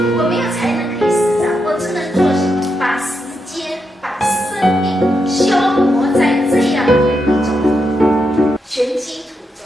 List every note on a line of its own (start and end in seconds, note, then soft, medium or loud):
0.00 2.15 A#2 medium
0.00 1.01 A#4 loud
0.24 0.85 F3 soft
0.62 1.24 A#3 soft
1.01 1.63 F3 soft
1.01 2.19 G#4 medium
1.40 2.03 F4 soft
1.78 2.19 F3 soft
2.14 4.56 F#2 medium
2.14 4.57 A#3 soft
2.14 4.57 C#4 soft
2.18 4.23 F#4 medium
4.21 4.61 G#5 medium
4.62 4.99 F#2 medium
4.62 6.88 F#5 medium
5.01 5.35 A#3 soft
5.01 5.35 C#4 soft
5.01 5.35 F#4 soft
5.39 5.73 A#3 soft
5.39 5.73 C#4 soft
5.39 5.73 F#4 soft
5.77 6.10 A#3 soft
5.77 6.11 C#4 soft
5.77 6.11 F#4 medium
6.14 6.48 A#3 soft
6.14 6.48 C#4 soft
6.14 6.48 F#4 medium
6.52 6.85 A#3 soft
6.52 6.85 C#4 soft
6.52 6.86 F#4 soft
6.88 7.25 D2 medium
6.88 8.00 B4 loud
7.27 7.60 A3 soft
7.27 7.60 D4 soft
7.27 7.60 F#4 medium
7.63 7.97 A3 soft
7.63 7.97 D4 soft
7.63 7.97 F#4 soft
8.00 8.34 A3 medium
8.00 8.34 D4 medium
8.00 8.34 F#4 medium
8.00 8.57 A4 medium
8.37 8.57 A3 medium
8.37 8.57 D4 medium
8.37 8.57 F#4 medium